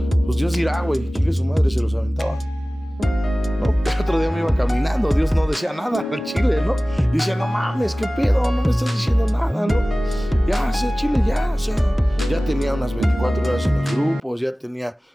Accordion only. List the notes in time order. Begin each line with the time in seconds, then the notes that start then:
3.03 F#3 G#3 D#4
5.94 D#3 G#3 C#4
9.69 C#3 F#3 F#4
12.20 D3 A3 B3 F#4
13.03 C#3 G#3 A#3 F4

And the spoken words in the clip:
Pues Dios dirá, güey, chile su madre, se los aventaba. ¿No? Y otro día me iba caminando, Dios no decía nada al chile, ¿no? Y decía, no mames, ¿qué pedo? No me estás diciendo nada, ¿no? Ya, sea, Chile, ya, o sea, ya tenía unas 24 horas en los grupos, ya tenía